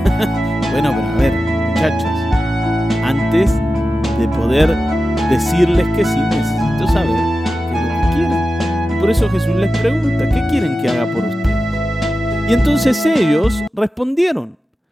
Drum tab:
HH |xxxxxxxx|xxxxxxxx|xxxxxxxx|xxxxxxxx|
SD |--o---o-|--o---o-|--o---o-|--o---o-|
BD |o---o---|o---o---|o---o---|o---o---|

HH |xxxxxxxx|xxxxxxxx|
SD |--o---o-|--o---o-|
BD |o---o---|o---o--o|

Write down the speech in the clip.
bueno, pero a ver, muchachos, antes de poder decirles que sí, necesito saber qué es lo que quieren. Y por eso Jesús les pregunta, ¿qué quieren que haga por ustedes? Y entonces ellos respondieron,